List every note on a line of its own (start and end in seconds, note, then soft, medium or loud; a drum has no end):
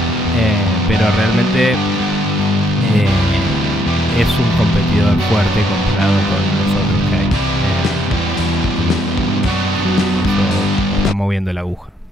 0.00 0.92 E2 medium
0.00 0.93 B2 medium
0.00 0.91 E3 medium
0.00 0.92 G3 medium
0.00 0.91 B3 medium
0.00 0.94 G4 medium
0.26 0.48 E2 medium
0.66 0.93 F2 medium
0.91 1.25 F#2 medium
0.91 1.72 F#3 medium
0.91 1.73 B3 medium
0.91 1.73 D4 medium
0.91 1.74 F#4 medium
1.33 1.65 F#3 medium
1.72 3.05 G2 medium
1.72 1.94 G2 medium
1.72 3.04 D3 medium
1.72 3.05 G3 medium
1.72 3.05 B3 medium
1.72 3.06 D4 medium
1.72 3.06 G4 medium
2.00 2.21 G2 medium
2.39 2.60 G2 medium
2.78 3.08 B2 medium
3.04 3.39 C2 medium
3.04 3.85 C3 medium
3.04 3.85 E3 medium
3.04 3.86 G3 medium
3.04 3.86 E4 medium
3.04 3.87 G4 medium
3.45 3.78 D2 medium
3.85 5.19 E2 medium
3.85 4.08 E2 medium
3.85 5.19 B2 medium
3.85 5.18 E3 medium
3.85 5.19 G3 medium
3.85 5.20 E4 medium
3.85 5.20 G4 medium
4.13 4.34 E2 medium
4.53 4.74 E2 medium
4.93 5.20 E2 medium
5.19 5.52 F#2 medium
5.19 5.99 F#3 medium
5.19 5.98 B3 medium
5.19 5.99 D4 medium
5.19 6.00 F#4 medium
5.60 5.92 F#2 medium
5.98 7.32 G2 medium
5.98 6.21 G2 medium
5.98 7.31 D3 medium
5.98 7.32 G3 medium
5.98 7.32 B3 medium
5.98 7.33 D4 medium
5.98 7.33 G4 medium
6.28 6.48 G2 medium
6.66 6.77 G2 medium
6.79 7.03 A1 medium
7.05 7.32 B1 medium
7.31 7.64 C2 medium
7.31 8.11 C3 medium
7.31 8.12 E3 medium
7.31 8.11 G3 medium
7.31 8.12 E4 medium
7.31 8.13 G4 medium
7.31 kick medium
7.31 open hi-hat soft
7.71 8.04 C3 medium
7.85 snare medium
7.85 open hi-hat soft
8.11 9.45 E2 medium
8.11 8.33 E2 medium
8.11 9.45 B2 medium
8.11 9.45 E3 medium
8.11 9.45 G3 medium
8.11 9.46 E4 medium
8.11 9.46 G4 medium
8.11 kick loud
8.37 8.60 E2 medium
8.37 open hi-hat soft
8.64 kick medium
8.78 9.00 E2 medium
8.90 snare loud
8.90 open hi-hat soft
9.18 9.46 G2 medium
9.18 kick medium
9.43 9.77 F#2 medium
9.43 10.25 F#3 medium
9.43 10.25 B3 medium
9.43 10.26 D4 medium
9.43 kick medium
9.43 open hi-hat soft
9.48 10.26 F#4 medium
9.85 10.17 F#3 medium
9.98 snare loud
9.98 open hi-hat medium
10.25 10.46 G2 medium
10.25 11.14 G2 medium
10.25 11.14 D3 medium
10.25 11.14 G3 medium
10.25 11.14 B3 medium
10.25 11.14 D4 medium
10.25 11.14 G4 medium
10.25 kick loud
10.51 10.73 G2 medium
10.51 open hi-hat soft
10.78 kick medium
10.92 11.14 G2 medium
11.05 snare loud
11.05 open hi-hat medium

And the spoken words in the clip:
Eh, pero realmente eh, es un competidor fuerte comparado con los otros que hay. Em, y, y eso está moviendo la aguja